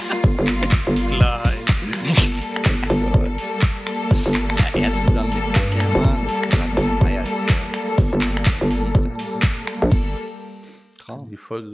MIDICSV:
0, 0, Header, 1, 4, 480
1, 0, Start_track
1, 0, Key_signature, -2, "minor"
1, 0, Tempo, 483871
1, 236, Time_signature, 4, 2, 24, 8
1, 11627, End_track
2, 0, Start_track
2, 0, Title_t, "String section"
2, 0, Program_c, 0, 48
2, 0, Note_on_c, 0, 55, 87
2, 0, Note_on_c, 0, 58, 78
2, 0, Note_on_c, 0, 65, 96
2, 2117, Note_off_c, 0, 55, 0
2, 2117, Note_off_c, 0, 58, 0
2, 2147, Note_off_c, 0, 65, 0
2, 2157, Note_on_c, 0, 55, 85
2, 2157, Note_on_c, 0, 58, 78
2, 2157, Note_on_c, 0, 69, 94
2, 9797, Note_off_c, 0, 55, 0
2, 9797, Note_off_c, 0, 58, 0
2, 9797, Note_off_c, 0, 69, 0
2, 9835, Note_on_c, 0, 55, 72
2, 9836, Note_on_c, 0, 58, 69
2, 9836, Note_on_c, 0, 69, 80
2, 10059, Note_off_c, 0, 55, 0
2, 10059, Note_off_c, 0, 58, 0
2, 10059, Note_off_c, 0, 69, 0
2, 11627, End_track
3, 0, Start_track
3, 0, Title_t, "FM bass"
3, 0, Program_c, 1, 39
3, 236, Note_on_c, 1, 31, 98
3, 359, Note_off_c, 1, 31, 0
3, 383, Note_on_c, 1, 31, 102
3, 840, Note_off_c, 1, 31, 0
3, 863, Note_on_c, 1, 31, 96
3, 1181, Note_off_c, 1, 31, 0
3, 2156, Note_on_c, 1, 31, 96
3, 2381, Note_off_c, 1, 31, 0
3, 2636, Note_on_c, 1, 31, 95
3, 2861, Note_off_c, 1, 31, 0
3, 2876, Note_on_c, 1, 31, 99
3, 3101, Note_off_c, 1, 31, 0
3, 3116, Note_on_c, 1, 31, 96
3, 3341, Note_off_c, 1, 31, 0
3, 4076, Note_on_c, 1, 31, 93
3, 4199, Note_off_c, 1, 31, 0
3, 4223, Note_on_c, 1, 31, 97
3, 4680, Note_off_c, 1, 31, 0
3, 4703, Note_on_c, 1, 31, 99
3, 5022, Note_off_c, 1, 31, 0
3, 5036, Note_on_c, 1, 31, 99
3, 5501, Note_off_c, 1, 31, 0
3, 5516, Note_on_c, 1, 43, 95
3, 5879, Note_off_c, 1, 43, 0
3, 5903, Note_on_c, 1, 31, 100
3, 5981, Note_off_c, 1, 31, 0
3, 5996, Note_on_c, 1, 31, 94
3, 6221, Note_off_c, 1, 31, 0
3, 6476, Note_on_c, 1, 31, 100
3, 6701, Note_off_c, 1, 31, 0
3, 6716, Note_on_c, 1, 31, 101
3, 6941, Note_off_c, 1, 31, 0
3, 6956, Note_on_c, 1, 31, 98
3, 7181, Note_off_c, 1, 31, 0
3, 7916, Note_on_c, 1, 31, 97
3, 8039, Note_off_c, 1, 31, 0
3, 8062, Note_on_c, 1, 31, 99
3, 8519, Note_off_c, 1, 31, 0
3, 8543, Note_on_c, 1, 31, 95
3, 8862, Note_off_c, 1, 31, 0
3, 8876, Note_on_c, 1, 31, 97
3, 8999, Note_off_c, 1, 31, 0
3, 9743, Note_on_c, 1, 34, 99
3, 9821, Note_off_c, 1, 34, 0
3, 9836, Note_on_c, 1, 31, 98
3, 10060, Note_off_c, 1, 31, 0
3, 11627, End_track
4, 0, Start_track
4, 0, Title_t, "Drums"
4, 0, Note_on_c, 9, 26, 70
4, 0, Note_on_c, 9, 46, 102
4, 0, Note_on_c, 9, 51, 83
4, 95, Note_off_c, 9, 26, 0
4, 95, Note_off_c, 9, 46, 0
4, 95, Note_off_c, 9, 51, 0
4, 236, Note_on_c, 9, 36, 118
4, 236, Note_on_c, 9, 51, 59
4, 335, Note_off_c, 9, 36, 0
4, 335, Note_off_c, 9, 51, 0
4, 470, Note_on_c, 9, 39, 63
4, 476, Note_on_c, 9, 26, 63
4, 476, Note_on_c, 9, 46, 107
4, 476, Note_on_c, 9, 51, 85
4, 569, Note_off_c, 9, 39, 0
4, 575, Note_off_c, 9, 26, 0
4, 575, Note_off_c, 9, 46, 0
4, 575, Note_off_c, 9, 51, 0
4, 622, Note_on_c, 9, 26, 69
4, 710, Note_on_c, 9, 39, 127
4, 716, Note_on_c, 9, 36, 112
4, 716, Note_on_c, 9, 51, 63
4, 721, Note_off_c, 9, 26, 0
4, 810, Note_off_c, 9, 39, 0
4, 815, Note_off_c, 9, 36, 0
4, 815, Note_off_c, 9, 51, 0
4, 956, Note_on_c, 9, 46, 110
4, 956, Note_on_c, 9, 51, 88
4, 1055, Note_off_c, 9, 46, 0
4, 1055, Note_off_c, 9, 51, 0
4, 1196, Note_on_c, 9, 36, 117
4, 1196, Note_on_c, 9, 51, 60
4, 1295, Note_off_c, 9, 36, 0
4, 1296, Note_off_c, 9, 51, 0
4, 1436, Note_on_c, 9, 36, 60
4, 1436, Note_on_c, 9, 46, 109
4, 1436, Note_on_c, 9, 51, 85
4, 1535, Note_off_c, 9, 36, 0
4, 1535, Note_off_c, 9, 46, 0
4, 1535, Note_off_c, 9, 51, 0
4, 1671, Note_on_c, 9, 39, 124
4, 1676, Note_on_c, 9, 36, 112
4, 1677, Note_on_c, 9, 51, 60
4, 1770, Note_off_c, 9, 39, 0
4, 1775, Note_off_c, 9, 36, 0
4, 1776, Note_off_c, 9, 51, 0
4, 1917, Note_on_c, 9, 26, 67
4, 1917, Note_on_c, 9, 46, 104
4, 1917, Note_on_c, 9, 51, 84
4, 2016, Note_off_c, 9, 26, 0
4, 2016, Note_off_c, 9, 46, 0
4, 2016, Note_off_c, 9, 51, 0
4, 2156, Note_on_c, 9, 36, 118
4, 2255, Note_off_c, 9, 36, 0
4, 2396, Note_on_c, 9, 46, 105
4, 2495, Note_off_c, 9, 46, 0
4, 2543, Note_on_c, 9, 26, 64
4, 2630, Note_on_c, 9, 39, 127
4, 2636, Note_on_c, 9, 36, 105
4, 2642, Note_off_c, 9, 26, 0
4, 2730, Note_off_c, 9, 39, 0
4, 2735, Note_off_c, 9, 36, 0
4, 2876, Note_on_c, 9, 46, 110
4, 2975, Note_off_c, 9, 46, 0
4, 3116, Note_on_c, 9, 36, 118
4, 3215, Note_off_c, 9, 36, 0
4, 3356, Note_on_c, 9, 46, 106
4, 3455, Note_off_c, 9, 46, 0
4, 3590, Note_on_c, 9, 39, 122
4, 3596, Note_on_c, 9, 36, 104
4, 3689, Note_off_c, 9, 39, 0
4, 3695, Note_off_c, 9, 36, 0
4, 3836, Note_on_c, 9, 26, 65
4, 3836, Note_on_c, 9, 46, 106
4, 3935, Note_off_c, 9, 26, 0
4, 3935, Note_off_c, 9, 46, 0
4, 4076, Note_on_c, 9, 36, 125
4, 4175, Note_off_c, 9, 36, 0
4, 4311, Note_on_c, 9, 39, 64
4, 4316, Note_on_c, 9, 26, 59
4, 4316, Note_on_c, 9, 46, 107
4, 4410, Note_off_c, 9, 39, 0
4, 4415, Note_off_c, 9, 26, 0
4, 4415, Note_off_c, 9, 46, 0
4, 4463, Note_on_c, 9, 26, 62
4, 4550, Note_on_c, 9, 39, 125
4, 4556, Note_on_c, 9, 36, 109
4, 4562, Note_off_c, 9, 26, 0
4, 4649, Note_off_c, 9, 39, 0
4, 4655, Note_off_c, 9, 36, 0
4, 4796, Note_on_c, 9, 46, 113
4, 4895, Note_off_c, 9, 46, 0
4, 5036, Note_on_c, 9, 36, 123
4, 5135, Note_off_c, 9, 36, 0
4, 5276, Note_on_c, 9, 46, 111
4, 5375, Note_off_c, 9, 46, 0
4, 5511, Note_on_c, 9, 39, 125
4, 5516, Note_on_c, 9, 36, 106
4, 5610, Note_off_c, 9, 39, 0
4, 5615, Note_off_c, 9, 36, 0
4, 5756, Note_on_c, 9, 26, 64
4, 5756, Note_on_c, 9, 46, 112
4, 5855, Note_off_c, 9, 26, 0
4, 5855, Note_off_c, 9, 46, 0
4, 5996, Note_on_c, 9, 36, 127
4, 6095, Note_off_c, 9, 36, 0
4, 6236, Note_on_c, 9, 46, 112
4, 6336, Note_off_c, 9, 46, 0
4, 6383, Note_on_c, 9, 26, 61
4, 6471, Note_on_c, 9, 39, 122
4, 6476, Note_on_c, 9, 36, 112
4, 6482, Note_off_c, 9, 26, 0
4, 6570, Note_off_c, 9, 39, 0
4, 6575, Note_off_c, 9, 36, 0
4, 6716, Note_on_c, 9, 46, 118
4, 6816, Note_off_c, 9, 46, 0
4, 6956, Note_on_c, 9, 36, 124
4, 7055, Note_off_c, 9, 36, 0
4, 7197, Note_on_c, 9, 46, 110
4, 7296, Note_off_c, 9, 46, 0
4, 7431, Note_on_c, 9, 39, 121
4, 7436, Note_on_c, 9, 36, 106
4, 7530, Note_off_c, 9, 39, 0
4, 7536, Note_off_c, 9, 36, 0
4, 7676, Note_on_c, 9, 26, 63
4, 7676, Note_on_c, 9, 46, 109
4, 7776, Note_off_c, 9, 26, 0
4, 7776, Note_off_c, 9, 46, 0
4, 7916, Note_on_c, 9, 36, 121
4, 8016, Note_off_c, 9, 36, 0
4, 8151, Note_on_c, 9, 39, 60
4, 8157, Note_on_c, 9, 26, 58
4, 8157, Note_on_c, 9, 46, 110
4, 8250, Note_off_c, 9, 39, 0
4, 8256, Note_off_c, 9, 26, 0
4, 8256, Note_off_c, 9, 46, 0
4, 8303, Note_on_c, 9, 26, 66
4, 8391, Note_on_c, 9, 39, 124
4, 8396, Note_on_c, 9, 36, 105
4, 8402, Note_off_c, 9, 26, 0
4, 8490, Note_off_c, 9, 39, 0
4, 8496, Note_off_c, 9, 36, 0
4, 8637, Note_on_c, 9, 46, 114
4, 8736, Note_off_c, 9, 46, 0
4, 8876, Note_on_c, 9, 36, 123
4, 8976, Note_off_c, 9, 36, 0
4, 9116, Note_on_c, 9, 46, 114
4, 9216, Note_off_c, 9, 46, 0
4, 9351, Note_on_c, 9, 39, 117
4, 9356, Note_on_c, 9, 36, 106
4, 9450, Note_off_c, 9, 39, 0
4, 9455, Note_off_c, 9, 36, 0
4, 9597, Note_on_c, 9, 26, 63
4, 9597, Note_on_c, 9, 46, 108
4, 9696, Note_off_c, 9, 26, 0
4, 9696, Note_off_c, 9, 46, 0
4, 9836, Note_on_c, 9, 36, 114
4, 9836, Note_on_c, 9, 49, 85
4, 9936, Note_off_c, 9, 36, 0
4, 9936, Note_off_c, 9, 49, 0
4, 11627, End_track
0, 0, End_of_file